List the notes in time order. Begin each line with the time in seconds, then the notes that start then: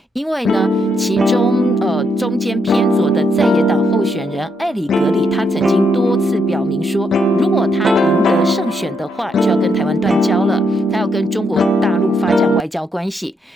0.45 G3 A#3 D4 E4
0.50 A4
1.17 G3 A#3 D4 E4
1.21 G4
2.67 G3 A#3 D4 E4
2.72 G4
3.38 G3 A#3 D4 E4
3.43 A#4
4.89 G3 C4 E4 F4
4.93 A4
5.61 G3 C4 E4 F4
5.66 G4
7.12 G3 C4 E4 F4
7.16 G4
7.85 G3 C4 E4 F4 A4
7.96 G3 C4 E4 F4 C5
8.24 G3 C4 E4 F4 G4
9.34 G3 A#3 D4 E4
9.38 A4
10.06 G3 A#3 D4 E4
10.11 G4
11.56 G3 A#3 D4 E4
11.61 G4
12.28 G3 A#3 D4 E4
12.32 A#4